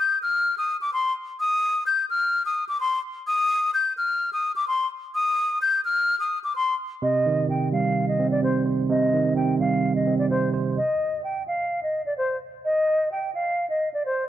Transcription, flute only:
0, 0, Header, 1, 2, 480
1, 0, Start_track
1, 0, Key_signature, -3, "minor"
1, 0, Tempo, 468750
1, 1430, Time_signature, 4, 2, 24, 8
1, 14623, End_track
2, 0, Start_track
2, 0, Title_t, "Flute"
2, 0, Program_c, 0, 73
2, 0, Note_on_c, 0, 91, 78
2, 190, Note_off_c, 0, 91, 0
2, 231, Note_on_c, 0, 89, 77
2, 569, Note_off_c, 0, 89, 0
2, 593, Note_on_c, 0, 87, 82
2, 788, Note_off_c, 0, 87, 0
2, 833, Note_on_c, 0, 86, 82
2, 930, Note_off_c, 0, 86, 0
2, 954, Note_on_c, 0, 84, 89
2, 1149, Note_off_c, 0, 84, 0
2, 1434, Note_on_c, 0, 87, 105
2, 1883, Note_off_c, 0, 87, 0
2, 1910, Note_on_c, 0, 91, 85
2, 2106, Note_off_c, 0, 91, 0
2, 2152, Note_on_c, 0, 89, 83
2, 2489, Note_off_c, 0, 89, 0
2, 2513, Note_on_c, 0, 87, 81
2, 2708, Note_off_c, 0, 87, 0
2, 2751, Note_on_c, 0, 86, 77
2, 2849, Note_off_c, 0, 86, 0
2, 2870, Note_on_c, 0, 84, 93
2, 3066, Note_off_c, 0, 84, 0
2, 3350, Note_on_c, 0, 87, 103
2, 3801, Note_off_c, 0, 87, 0
2, 3830, Note_on_c, 0, 91, 86
2, 4026, Note_off_c, 0, 91, 0
2, 4070, Note_on_c, 0, 89, 81
2, 4408, Note_off_c, 0, 89, 0
2, 4434, Note_on_c, 0, 87, 82
2, 4628, Note_off_c, 0, 87, 0
2, 4668, Note_on_c, 0, 86, 81
2, 4767, Note_off_c, 0, 86, 0
2, 4788, Note_on_c, 0, 84, 97
2, 4985, Note_off_c, 0, 84, 0
2, 5272, Note_on_c, 0, 87, 102
2, 5722, Note_off_c, 0, 87, 0
2, 5754, Note_on_c, 0, 91, 89
2, 5948, Note_off_c, 0, 91, 0
2, 5988, Note_on_c, 0, 89, 83
2, 6327, Note_off_c, 0, 89, 0
2, 6348, Note_on_c, 0, 87, 79
2, 6545, Note_off_c, 0, 87, 0
2, 6595, Note_on_c, 0, 86, 74
2, 6691, Note_off_c, 0, 86, 0
2, 6714, Note_on_c, 0, 84, 95
2, 6908, Note_off_c, 0, 84, 0
2, 7196, Note_on_c, 0, 75, 98
2, 7644, Note_off_c, 0, 75, 0
2, 7680, Note_on_c, 0, 79, 79
2, 7872, Note_off_c, 0, 79, 0
2, 7913, Note_on_c, 0, 77, 80
2, 8250, Note_off_c, 0, 77, 0
2, 8276, Note_on_c, 0, 75, 83
2, 8470, Note_off_c, 0, 75, 0
2, 8512, Note_on_c, 0, 74, 81
2, 8609, Note_off_c, 0, 74, 0
2, 8635, Note_on_c, 0, 72, 91
2, 8829, Note_off_c, 0, 72, 0
2, 9113, Note_on_c, 0, 75, 101
2, 9563, Note_off_c, 0, 75, 0
2, 9587, Note_on_c, 0, 79, 83
2, 9784, Note_off_c, 0, 79, 0
2, 9831, Note_on_c, 0, 77, 83
2, 10169, Note_off_c, 0, 77, 0
2, 10193, Note_on_c, 0, 75, 78
2, 10388, Note_off_c, 0, 75, 0
2, 10431, Note_on_c, 0, 74, 76
2, 10529, Note_off_c, 0, 74, 0
2, 10548, Note_on_c, 0, 72, 91
2, 10745, Note_off_c, 0, 72, 0
2, 11030, Note_on_c, 0, 75, 95
2, 11481, Note_off_c, 0, 75, 0
2, 11511, Note_on_c, 0, 79, 81
2, 11706, Note_off_c, 0, 79, 0
2, 11750, Note_on_c, 0, 77, 78
2, 12089, Note_off_c, 0, 77, 0
2, 12112, Note_on_c, 0, 75, 78
2, 12308, Note_off_c, 0, 75, 0
2, 12349, Note_on_c, 0, 74, 80
2, 12447, Note_off_c, 0, 74, 0
2, 12468, Note_on_c, 0, 72, 97
2, 12665, Note_off_c, 0, 72, 0
2, 12953, Note_on_c, 0, 75, 99
2, 13403, Note_off_c, 0, 75, 0
2, 13433, Note_on_c, 0, 79, 87
2, 13628, Note_off_c, 0, 79, 0
2, 13668, Note_on_c, 0, 77, 87
2, 14007, Note_off_c, 0, 77, 0
2, 14026, Note_on_c, 0, 75, 77
2, 14224, Note_off_c, 0, 75, 0
2, 14272, Note_on_c, 0, 74, 72
2, 14369, Note_off_c, 0, 74, 0
2, 14393, Note_on_c, 0, 72, 98
2, 14588, Note_off_c, 0, 72, 0
2, 14623, End_track
0, 0, End_of_file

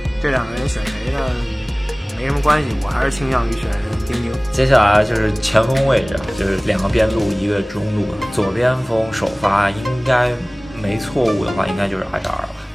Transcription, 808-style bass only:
0, 0, Header, 1, 2, 480
1, 0, Start_track
1, 0, Key_signature, -3, "minor"
1, 0, Tempo, 408163
1, 62, Time_signature, 4, 2, 24, 8
1, 13950, End_track
2, 0, Start_track
2, 0, Title_t, "808-style bass"
2, 0, Program_c, 0, 38
2, 62, Note_on_c, 0, 29, 114
2, 415, Note_off_c, 0, 29, 0
2, 430, Note_on_c, 0, 32, 99
2, 768, Note_off_c, 0, 32, 0
2, 782, Note_on_c, 0, 29, 101
2, 1022, Note_on_c, 0, 32, 99
2, 1040, Note_off_c, 0, 29, 0
2, 1250, Note_off_c, 0, 32, 0
2, 1262, Note_on_c, 0, 29, 105
2, 1493, Note_off_c, 0, 29, 0
2, 1503, Note_on_c, 0, 29, 105
2, 1742, Note_on_c, 0, 36, 102
2, 1760, Note_off_c, 0, 29, 0
2, 1869, Note_on_c, 0, 29, 99
2, 1887, Note_off_c, 0, 36, 0
2, 1977, Note_off_c, 0, 29, 0
2, 1982, Note_on_c, 0, 31, 103
2, 2350, Note_on_c, 0, 43, 96
2, 2367, Note_off_c, 0, 31, 0
2, 2526, Note_on_c, 0, 31, 103
2, 2544, Note_off_c, 0, 43, 0
2, 2694, Note_off_c, 0, 31, 0
2, 2702, Note_on_c, 0, 31, 103
2, 3069, Note_on_c, 0, 43, 104
2, 3087, Note_off_c, 0, 31, 0
2, 3177, Note_off_c, 0, 43, 0
2, 3182, Note_on_c, 0, 31, 102
2, 3413, Note_off_c, 0, 31, 0
2, 3422, Note_on_c, 0, 31, 106
2, 3883, Note_off_c, 0, 31, 0
2, 3902, Note_on_c, 0, 31, 112
2, 4255, Note_off_c, 0, 31, 0
2, 4269, Note_on_c, 0, 31, 105
2, 4509, Note_on_c, 0, 43, 101
2, 4527, Note_off_c, 0, 31, 0
2, 4617, Note_off_c, 0, 43, 0
2, 4622, Note_on_c, 0, 38, 102
2, 5083, Note_off_c, 0, 38, 0
2, 5102, Note_on_c, 0, 31, 106
2, 5333, Note_off_c, 0, 31, 0
2, 5342, Note_on_c, 0, 31, 103
2, 5583, Note_on_c, 0, 38, 101
2, 5600, Note_off_c, 0, 31, 0
2, 5811, Note_off_c, 0, 38, 0
2, 5822, Note_on_c, 0, 32, 113
2, 6514, Note_off_c, 0, 32, 0
2, 6542, Note_on_c, 0, 32, 99
2, 7003, Note_off_c, 0, 32, 0
2, 7022, Note_on_c, 0, 32, 108
2, 7253, Note_off_c, 0, 32, 0
2, 7263, Note_on_c, 0, 32, 102
2, 7723, Note_off_c, 0, 32, 0
2, 7743, Note_on_c, 0, 32, 111
2, 8095, Note_off_c, 0, 32, 0
2, 8110, Note_on_c, 0, 36, 103
2, 8448, Note_off_c, 0, 36, 0
2, 8463, Note_on_c, 0, 32, 106
2, 8703, Note_off_c, 0, 32, 0
2, 13950, End_track
0, 0, End_of_file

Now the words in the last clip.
这两个人选谁呢？没什么关系，我还是倾向于选丁丁。接下来就是前锋位置啊，就是两个边路，一个中路。左边锋首发应该没错误的话，应该就是阿扎尔了。